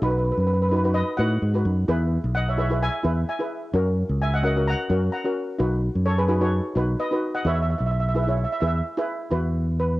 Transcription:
0.02 B1 D#4 F#4 B4
0.10 B4
0.18 B4
0.24 B4
0.32 B4
0.37 F#2 B4
0.47 B4
0.53 B4
0.62 B4
0.69 D#4 F#4 B4
0.73 B4
0.84 D#4 F#4 B4
0.94 B4 D#5
1.17 A2 D#4 F#4 B4 D#5 F#5
1.42 G#2
1.54 D#4 F#4 B4
1.65 F#2
1.88 E2 E4 G#4 B4
2.24 B1
2.35 D#5 F#5
2.49 C#5 E5
2.57 E4 G#4 B4 C#5 E5
2.70 E4 G#4 B4
2.83 E5 G#5
3.03 E2 E4 G#4 B4
3.29 E5 G#5
3.39 E4 G#4 B4
3.74 F#2 C#4 F#4 A#4
4.09 C#2
4.22 E5 G#5
4.34 D#5 F#5
4.43 C#4 F#4 A#4 D#5 F#5
4.56 C#4 F#4 A#4
4.68 F#5 A#5
4.89 F#2 C#4 F#4 A#4
5.12 F#5 A#5
5.24 C#4 F#4 A#4
5.59 B1 D#4 F#4 B4
5.95 F#2
6.06 A4 C#5
6.18 G#4 B4
6.28 D#4 F#4 G#4 B4
6.41 D#4 F#4 A4 B4 C#5
6.75 B1 D#4 F#4 B4
7.00 B4 D#5
7.11 D#4 F#4 B4
7.35 D#5 F#5
7.45 E2 E4 G#4 B4 C#5 E5
7.54 E5
7.62 E5
7.70 E5
7.78 B1 E5
7.86 E5
7.91 E5
8.00 E5
8.09 E5
8.15 E4 G#4 B4 E5
8.23 E5
8.27 E4 G#4 C#5 E5
8.37 E5
8.44 E5
8.52 E5
8.60 E2 E4 G#4 B4 E5
8.67 E5
8.97 E4 G#4 B4
9.31 E2 E4 F#4 B4
9.80 B4

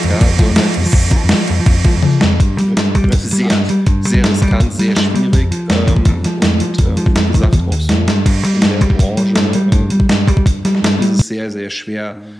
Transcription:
0.03 F2, crash
0.14 F3
0.21 F2, kick, crash
0.39 F3, kick, snare, crash
0.50 F2
0.56 F3, snare, crash
0.74 F2, crash
0.86 F3
0.92 F2, kick, crash
1.11 F3, kick, crash
1.24 F2
1.29 snare, crash
1.33 F3
1.48 F2, crash
1.60 F3
1.66 F2, kick, crash
1.84 F3, kick, snare, crash
1.96 F2
2.03 F3, high tom
2.21 F2, snare
2.31 F2
2.40 G2, kick, open hi-hat
2.59 G3, open hi-hat
2.77 G2, snare, open hi-hat
2.95 G3, kick, open hi-hat
3.04 kick
3.13 G2, kick, open hi-hat
3.31 G3, open hi-hat
3.50 G2, snare, open hi-hat
3.69 G3, open hi-hat
3.86 G2, kick, open hi-hat
4.05 G3, open hi-hat
4.14 kick
4.24 G2, snare, open hi-hat
4.42 G3, kick, open hi-hat
4.51 kick
4.60 G2, kick, open hi-hat
4.79 G3, open hi-hat
4.88 snare
4.96 G2, snare, open hi-hat
5.16 G3, open hi-hat
5.33 F2, kick, open hi-hat
5.51 F3, open hi-hat
5.70 F2, snare, open hi-hat
5.88 F3, kick, open hi-hat
5.96 kick
6.05 F2, kick, open hi-hat
6.24 F3, snare, open hi-hat
6.42 F2, snare, open hi-hat
6.60 F3, open hi-hat
6.78 F2, kick, open hi-hat
6.97 F3, open hi-hat
7.06 kick
7.15 F2, snare, open hi-hat
7.34 F3, kick, open hi-hat
7.43 kick
7.53 F2, kick, open hi-hat
7.71 D#2, open hi-hat
7.89 F2, snare, open hi-hat
8.08 G2, snare, open hi-hat
8.26 G2, kick, open hi-hat, crash
8.45 G3, open hi-hat
8.62 G2, snare, open hi-hat
8.81 G3, kick, open hi-hat
8.90 kick
8.99 G2, kick, open hi-hat
9.17 G3, open hi-hat
9.35 G2, snare, open hi-hat
9.53 G3, open hi-hat
9.72 G2, kick, open hi-hat
9.90 G3, open hi-hat
10.00 kick
10.09 G2, snare, open hi-hat
10.28 G3, kick, open hi-hat
10.37 kick
10.46 G2, kick, open hi-hat
10.65 G3, snare, open hi-hat
10.75 snare
10.82 G2, snare, open hi-hat
11.01 G3, open hi-hat

